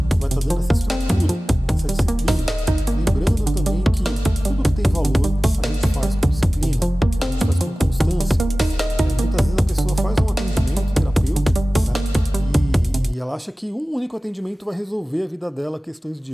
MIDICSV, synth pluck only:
0, 0, Header, 1, 2, 480
1, 0, Start_track
1, 0, Key_signature, -2, "minor"
1, 0, Tempo, 394737
1, 134, Time_signature, 4, 2, 24, 8
1, 15977, End_track
2, 0, Start_track
2, 0, Title_t, "Synth pluck"
2, 0, Program_c, 0, 84
2, 0, Note_on_c, 0, 50, 78
2, 0, Note_on_c, 0, 55, 93
2, 0, Note_on_c, 0, 57, 79
2, 0, Note_on_c, 0, 58, 94
2, 131, Note_off_c, 0, 55, 0
2, 132, Note_off_c, 0, 58, 0
2, 133, Note_off_c, 0, 50, 0
2, 133, Note_on_c, 0, 41, 96
2, 135, Note_off_c, 0, 57, 0
2, 377, Note_on_c, 0, 48, 78
2, 610, Note_on_c, 0, 53, 90
2, 853, Note_on_c, 0, 58, 84
2, 1095, Note_on_c, 0, 60, 112
2, 1319, Note_off_c, 0, 58, 0
2, 1333, Note_off_c, 0, 41, 0
2, 1334, Note_on_c, 0, 58, 77
2, 1556, Note_off_c, 0, 53, 0
2, 1570, Note_on_c, 0, 53, 85
2, 1575, Note_off_c, 0, 48, 0
2, 1808, Note_on_c, 0, 48, 83
2, 2049, Note_on_c, 0, 51, 99
2, 2051, Note_off_c, 0, 48, 0
2, 2052, Note_off_c, 0, 53, 0
2, 2054, Note_off_c, 0, 58, 0
2, 2055, Note_off_c, 0, 60, 0
2, 2294, Note_on_c, 0, 55, 79
2, 2532, Note_on_c, 0, 58, 89
2, 2772, Note_on_c, 0, 63, 92
2, 3015, Note_on_c, 0, 75, 100
2, 3239, Note_off_c, 0, 63, 0
2, 3251, Note_off_c, 0, 51, 0
2, 3253, Note_on_c, 0, 63, 92
2, 3481, Note_off_c, 0, 58, 0
2, 3494, Note_off_c, 0, 55, 0
2, 3496, Note_on_c, 0, 58, 85
2, 3732, Note_on_c, 0, 55, 82
2, 3973, Note_off_c, 0, 55, 0
2, 3973, Note_on_c, 0, 43, 96
2, 3974, Note_off_c, 0, 63, 0
2, 3974, Note_off_c, 0, 75, 0
2, 3975, Note_off_c, 0, 58, 0
2, 4214, Note_on_c, 0, 50, 90
2, 4455, Note_on_c, 0, 55, 91
2, 4694, Note_on_c, 0, 57, 86
2, 4932, Note_on_c, 0, 58, 107
2, 5158, Note_off_c, 0, 57, 0
2, 5172, Note_on_c, 0, 57, 83
2, 5173, Note_off_c, 0, 43, 0
2, 5401, Note_off_c, 0, 55, 0
2, 5414, Note_off_c, 0, 50, 0
2, 5415, Note_on_c, 0, 55, 81
2, 5651, Note_on_c, 0, 50, 75
2, 5897, Note_on_c, 0, 43, 97
2, 6120, Note_off_c, 0, 50, 0
2, 6133, Note_off_c, 0, 58, 0
2, 6134, Note_on_c, 0, 50, 80
2, 6360, Note_off_c, 0, 55, 0
2, 6373, Note_off_c, 0, 57, 0
2, 6374, Note_on_c, 0, 55, 85
2, 6613, Note_on_c, 0, 57, 89
2, 6851, Note_on_c, 0, 58, 96
2, 7083, Note_off_c, 0, 57, 0
2, 7095, Note_off_c, 0, 43, 0
2, 7097, Note_on_c, 0, 57, 78
2, 7314, Note_off_c, 0, 55, 0
2, 7328, Note_on_c, 0, 55, 91
2, 7334, Note_off_c, 0, 50, 0
2, 7573, Note_on_c, 0, 50, 79
2, 7811, Note_off_c, 0, 55, 0
2, 7813, Note_off_c, 0, 58, 0
2, 7814, Note_off_c, 0, 50, 0
2, 7814, Note_on_c, 0, 41, 95
2, 7815, Note_off_c, 0, 57, 0
2, 8058, Note_on_c, 0, 48, 76
2, 8290, Note_on_c, 0, 53, 90
2, 8534, Note_on_c, 0, 58, 83
2, 8776, Note_on_c, 0, 60, 106
2, 9000, Note_off_c, 0, 58, 0
2, 9014, Note_off_c, 0, 41, 0
2, 9014, Note_on_c, 0, 58, 79
2, 9236, Note_off_c, 0, 53, 0
2, 9250, Note_on_c, 0, 53, 81
2, 9256, Note_off_c, 0, 48, 0
2, 9488, Note_on_c, 0, 48, 85
2, 9728, Note_on_c, 0, 51, 100
2, 9731, Note_off_c, 0, 48, 0
2, 9732, Note_off_c, 0, 53, 0
2, 9734, Note_off_c, 0, 58, 0
2, 9735, Note_off_c, 0, 60, 0
2, 9974, Note_on_c, 0, 55, 79
2, 10212, Note_on_c, 0, 58, 90
2, 10452, Note_on_c, 0, 63, 92
2, 10695, Note_on_c, 0, 75, 103
2, 10918, Note_off_c, 0, 63, 0
2, 10931, Note_off_c, 0, 51, 0
2, 10933, Note_on_c, 0, 63, 91
2, 11161, Note_off_c, 0, 58, 0
2, 11174, Note_off_c, 0, 55, 0
2, 11175, Note_on_c, 0, 58, 82
2, 11412, Note_on_c, 0, 55, 80
2, 11653, Note_off_c, 0, 55, 0
2, 11653, Note_off_c, 0, 63, 0
2, 11653, Note_on_c, 0, 43, 100
2, 11654, Note_off_c, 0, 58, 0
2, 11654, Note_off_c, 0, 75, 0
2, 11894, Note_on_c, 0, 50, 91
2, 12135, Note_on_c, 0, 55, 92
2, 12373, Note_on_c, 0, 57, 88
2, 12613, Note_on_c, 0, 58, 107
2, 12837, Note_off_c, 0, 57, 0
2, 12852, Note_on_c, 0, 57, 82
2, 12853, Note_off_c, 0, 43, 0
2, 13080, Note_off_c, 0, 55, 0
2, 13094, Note_off_c, 0, 50, 0
2, 13094, Note_on_c, 0, 55, 84
2, 13330, Note_on_c, 0, 50, 78
2, 13576, Note_on_c, 0, 43, 94
2, 13799, Note_off_c, 0, 50, 0
2, 13813, Note_off_c, 0, 58, 0
2, 13813, Note_on_c, 0, 50, 80
2, 14039, Note_off_c, 0, 55, 0
2, 14053, Note_off_c, 0, 57, 0
2, 14054, Note_on_c, 0, 55, 88
2, 14293, Note_on_c, 0, 57, 89
2, 14531, Note_on_c, 0, 58, 101
2, 14762, Note_off_c, 0, 57, 0
2, 14775, Note_off_c, 0, 43, 0
2, 14777, Note_on_c, 0, 57, 76
2, 14993, Note_off_c, 0, 55, 0
2, 15008, Note_on_c, 0, 55, 88
2, 15014, Note_off_c, 0, 50, 0
2, 15253, Note_on_c, 0, 50, 79
2, 15491, Note_off_c, 0, 55, 0
2, 15492, Note_off_c, 0, 58, 0
2, 15493, Note_off_c, 0, 50, 0
2, 15493, Note_on_c, 0, 41, 99
2, 15495, Note_off_c, 0, 57, 0
2, 15737, Note_on_c, 0, 48, 78
2, 15977, Note_off_c, 0, 41, 0
2, 15977, Note_off_c, 0, 48, 0
2, 15977, End_track
0, 0, End_of_file